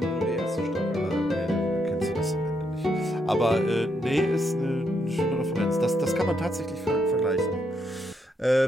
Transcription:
\new Staff \with { instrumentName = "Nylon-string guitar" } { \time 3/4 \key e \minor \tempo 4 = 90 << { <e' b'>16 <c' a'>16 <e' c''>16 <d' b'>16 <e' c''>16 <fis' d''>16 <d' b'>16 <e' c''>16 <e' b'>8. <b g'>16 | <dis' a'>4 <a fis'>8. <c' a'>16 <b g'>8. <a fis'>16 | <b g'>4. <c' a'>8 <e' b'>8. <e' c''>16 | <dis' b'>4 <dis' a'>8. <dis' b'>16 r4 | } \\ { e4 g4 <g b>4 | dis4 fis4 fis4 | e4 g4 <g b>4 | fis,4 a4 <a b>4 | } >> }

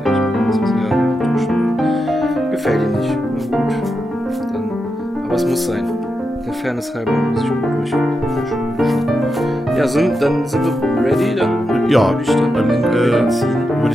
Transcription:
<<
  \new Staff \with { instrumentName = "Grand piano" } { \time 12/8 \key bes \major \tempo 4. = 69 << { g''4. a''4. g''8 f''8 ees''8 c''4. | f''2. d''2~ d''8 r8 | bes'8 a'16 g'16 f'8 bes'8 a'16 g'16 a'8 bes'8 d''16 c''16 bes'8 ees''8 d''16 c''16 bes'8 | a'8 g'16 f'16 g'8 a'8 f'16 g'16 a'8 bes'8 c''16 d''16 c''8 d''4. | } \\ { g'4. f'4. ees'4. g'4. | bes'2. f'2~ f'8 r8 | g'4. f'4. d'8 ees'8 f'2 | c'8 d'8 ees'8 f'8 g'8 ees'8 d'8 c'8 d'8 ees'16 f'16 g'16 f'16 ees'16 d'16 | } >> }
  \new Staff \with { instrumentName = "Grand piano" } { \clef bass \time 12/8 \key bes \major << { c'8 bes16 a16 g8 c'8 bes16 a16 bes8 c'8 ees'16 d'16 c'8 f'8 ees'16 d'16 c'8 | bes16 a16 g16 a16 bes16 c'16 bes16 a16 g16 a16 bes16 d'16 c'8. bes16 a16 bes16 c'8 d'8 ees'8 | bes4. d'4. bes2. | r2. bes2. | } \\ { g,8 a,8 bes,8 c8 d8 f8 ees4. d8 c8 bes,8 | d2. f2~ f8 r8 | d8 c8 d8 d8 c8 bes,8 d8 c8 d8 c8 bes,8 d8 | c8 bes,8 c8 a,8 bes,8 c8 d8 ees8 f8 bes,8 c8 d8 | } >> }
>>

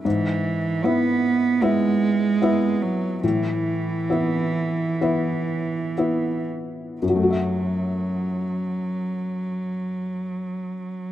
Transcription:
<<
  \new Staff \with { instrumentName = "Felt piano" } { \time 4/4 \key fis \minor \tempo 4 = 64 gis,4 <b e' e''>4 <b e' e''>4 <b e' e''>4 | a,4 <b e' e''>4 <b e' e''>4 <b e' e''>4 | <fis, fis a fis' e'' fis''>1 | }
  \new Staff \with { instrumentName = "Cello" } { \clef bass \time 4/4 \key fis \minor e4 b4 gis4. fis8 | e2.~ e8 r8 | fis1 | }
>>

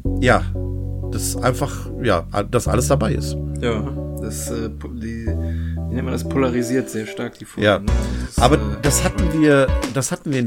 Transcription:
<<
  \new Staff \with { instrumentName = "Synth stab" } { \time 4/4 \key b \minor \tempo 4 = 92 <cis' fis' b'>16 r8 <cis' fis' b'>8. <cis' fis' b'>8 <cis' fis' b'>8. <cis' fis' b'>16 r4 | <d' fis' cis''>16 r8 <d' fis' cis''>8. <d' fis' cis''>8 <d' fis' cis''>8. <d' fis' cis''>16 r4 | <e' g' d''>16 r8 <e' g' d''>8. <e' g' d''>8 <e' g' d''>8. <e' g' d''>16 r4 | <d' b' cis''>16 r8 <d' b' cis''>8. <d' b' cis''>8 <d' b' cis''>8. <d' b' cis''>16 r4 | }
  \new Staff \with { instrumentName = "Analog synth bass" } { \clef bass \time 4/4 \key b \minor fis,,1 | d,1 | e,2 r2 | b,,8. cis,8. b,,8 r2 | }
  \new DrumStaff \with { instrumentName = "Drums" } \drummode { \time 4/4 r4 r4 r4 r4 | r4 r4 r4 r4 | r4 r4 r4 r4 | <cymc hh bd>8 hh16 bd16 hh8 <hc hh sn>8 <hh bd>8 hh16 bd16 <hc hh sn>8 hh16 sn16 | }
>>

